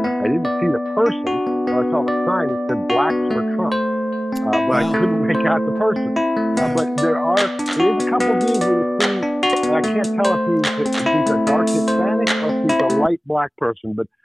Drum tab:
HH |------------------------------------------------|------------------------------------------------|------------------------------------------------|------------------------------------------------|
CP |------------------------------------------------|------------------------------------------------|------------------------------------------------|------------------------------------------------|
SD |------------------------------------------------|------------------------------------------------|------------------------------------------------|------------------------------------------------|

HH |x-----x-----x-----------x-----x-x-x-------x-----|x-----x-x-x-x-----------x-----------x-x-x-x-----|x-----x-----x-----------x-----x-x-x-------x-----|x-----o-----x-----------x-----------x-----x-----|
CP |------------------------x--------x--------------|------------------------x-----------------------|------------------------x--------x--------------|------------------------x-----------------------|
SD |------------------------------------------------|---------------------------------------r--------|------------------------------------------------|---------------------------------------r--------|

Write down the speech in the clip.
I didn't see the person, but I saw the sign that said "Blacks for Trump," uh, but wow. I couldn't make out the person. Uh, yeah. but there are there is a couple of views where you see, and I can't tell if he's if he's a dark Hispanic or if he's a light black person, but